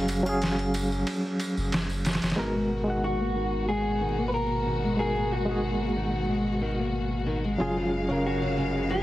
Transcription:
Already playing: F#1 F#3 C#4 F#4 G#4 F5
0.08 ride, tambourine
0.23 F#3 C#4 F5, ride, tambourine, triangle
0.29 G#4
0.42 snare, ride, tambourine
0.58 ride, tambourine
0.74 ride, tambourine
0.92 tambourine
1.07 ride, tambourine
1.40 ride, tambourine
1.57 F#1, tambourine
1.72 F#1, snare, ride, tambourine
1.89 tambourine
2.05 snare, ride, tambourine
2.13 snare, ride
2.22 F#1, snare, ride, tambourine
2.30 snare, ride
2.36 G#1 B2 D#3 G#3 B3 F#4 A#4
2.55 G#3
2.84 D#3 G#3 F#4
2.90 F#5
3.04 F#4
3.20 A#3
3.35 D#3
3.68 G#3 G#4
4.01 D#3
4.18 A#3
4.28 B4
4.34 A#4
4.66 D#3
4.84 G#3
4.97 D#3 G#3 F#4 G#4 A#4
5.16 G#3
5.32 F#4
5.45 D#3 G#3 F#4
5.51 G#4
5.81 A#3
5.96 D#3
6.29 G#3
6.62 D#3
6.79 A#3
7.26 D#3
7.44 G#3
7.58 F#1 C#3 F#3 G#3 C#4 F4 G#4 F5
7.77 F3
8.08 C#3 C#4 A#4 F5
8.27 F#4
8.42 F#3
8.57 C#3
8.90 F3 G#4

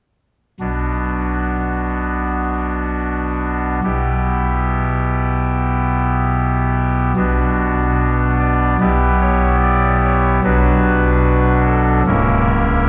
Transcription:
0.60 B1 B2 B3 D4 F#4
3.84 B1 B2 B3 E4 G4
7.17 B1 B2 B3 D4 F#4
8.39 D5
8.81 B1 B2 B3 E4 G4 B4
9.22 C#5
9.62 D5
10.04 C#5
10.44 B1 B2 F#3 D4 F#4 B4
11.67 A4
12.07 C#1 C#2 A#3 C#4 E4 A#4

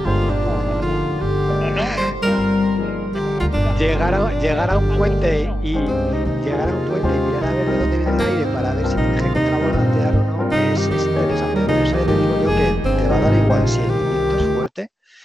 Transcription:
0.04 G1 D3 G#3 D4 F4 G4 C5
0.29 A#2 D4
0.44 D#3 F3 A#3 G#4
0.81 D3 F4
1.08 F1
1.20 G1 D3 G4
1.48 G#3 A#3 D5 D#5
1.97 G3 C5
2.22 F#1 G3 C4 F4 A#4
2.27 A#4
2.37 G1
2.77 F3 A#3 D#4 G#4
3.14 D3 G4
3.40 D2 D3 F4
3.53 G1 A#2 D4
3.88 C3 D#4 F4
3.92 D3 G3 C4 F4 A#4
4.31 A#2 D4
4.56 G#1
4.69 G1 D3 G4
4.96 G#3 A#3 D5 D#5
5.73 G#3 C#4 G4 C5
5.87 C2 G2 C4
6.12 C3 D#4
6.25 D#2 C3 D#4
6.51 A#3 D#4 F4 G#4
6.64 E2 C3 F4
6.89 D#3 G4
7.02 D#2 C3 G#3 C#4 F4 G4 C5
7.40 C2 C3 D#4
7.67 G3 C4 F4 A#4
7.80 C#2
8.06 G3 C4 F4 A#4
8.19 D#2 G2 A#3
8.44 G#2 C4
8.57 C2 G2 C4
8.84 G3 C4 F4 A#4
8.95 A#1 C3 D#4
9.20 C#3 F4
9.34 D#2 C3 D#4
9.61 G3 C4 F4 A#4
9.73 G2 A#2 C4
10.13 G#2
10.38 G3 C4 F4 A#4
10.50 G2 C3 D#4
10.75 D#3 G4
10.89 F2 D#3 G4
11.15 A#3 D#4 G#4 C#5
11.28 D#2 D#3 G#4
11.54 G3 A#4
11.67 C2 C3 F3 A#3 D#4 G#4
11.92 D#3 G4
12.05 G1 D#3 F3 G#3 A#3 D#4 G4
12.45 F1 D#3 G#4
12.84 G1 G2 C4
13.09 C3 G3 C4 D#4 F4 A#4
13.22 G#1
13.49 C3 G#3 C#4 D#4 G4 C5
13.61 A#1 C3 F4
13.89 D#3 G4
14.00 C2
14.39 D2

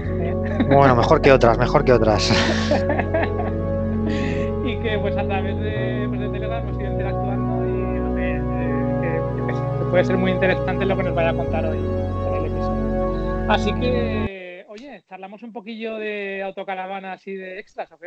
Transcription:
0.05 F#1 E3 A3 F#4 C#5
2.91 G#4
5.76 B1 D3 B3 F#4 C#5
8.62 G#4
11.47 F#1 E3 A3 F#4

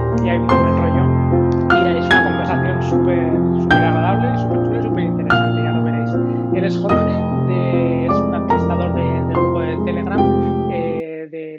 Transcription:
Already playing: D#2 A#2 A#3 D#4 G4 A#4 C5 A#5 C6
0.12 A#3
0.49 F1 F2 C5 C6
0.94 C3
1.31 C4 F4
1.70 F3 F5 F6
2.11 F2 G#5 G#6
2.52 C3
2.91 C4 F4
3.33 F3
3.71 A#1 A#2 G5 G6
4.10 A#3
4.50 C4 F4
4.91 F3
5.30 A#2 F5 F6
5.72 A#3
6.13 C4 F4
6.52 F3
6.89 F1 F2 D#5 D#6
7.31 C3
7.72 C4 F4
8.08 G#3 D5 D6
8.50 F2 A#4 A#5
8.94 C3
9.35 C4 F4 C5 C6
9.78 G#3
10.14 F2 G#3 C4 G5
10.18 F1 F4 G4

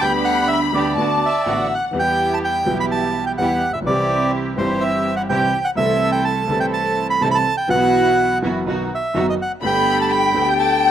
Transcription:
0.00 D2 D3 G3 B3 D4 G4 G5 B5
0.25 F#5
0.48 E5
0.72 D2 D3 G3 B3 D4 G4 D5
0.96 D2 D3 A3 B3 D4 F#4 A5
1.26 E5
1.45 A1 A2 D3 A3 B3 D4 F#4 F#5
1.75 F#5
1.93 E2 E3 G3 B3 E4 G4
1.99 G5
2.34 A5
2.44 G5
2.65 B1 B2 E3 G3 B3 E4 G4
2.69 G4
2.80 B5
2.91 A5
3.27 G5
3.38 E2 E3 G3 B3 E4 G4 F#5
3.70 A1 E5
3.75 A#1
3.82 B1 E3 G3
3.87 C2 C3 C4 E4 G4 D5
4.56 G1 G2 E3 G3 C4 E4 G4 C5
4.81 E5
5.16 F#5
5.29 C2 C3 E3 G3 C4 E4 G4 G5
5.65 F#5
5.77 C2 C3 E3 A3 C4 E4 A4 E5
6.12 G5
6.25 A5
6.48 C2 C3 E3 A3 C4 E4 A4
6.60 G5
6.73 A5
7.10 B5
7.21 C2 C3 E3 A3 C4 E4 A4 A5
7.31 A5 B5
7.57 G5
7.67 B1 B2 E3 F#3 B3 E4 F#4 F#5
8.42 F#1 F#2 E3 F#3 B3 E4 F#4
8.66 B1 B2 D#3 F#3 B3 D#4 F#4
8.95 E5
9.14 F#1 F#2 D#3 F#3 B3 D#4 F#4
9.30 D#5
9.42 F#5
9.62 G1 G2 D3 A3 B3 G4 A4 B5
9.66 G5
10.01 A5
10.09 G5 B5
10.33 D2 D3 A3 B3 G4 A4
10.50 G5
10.59 A5

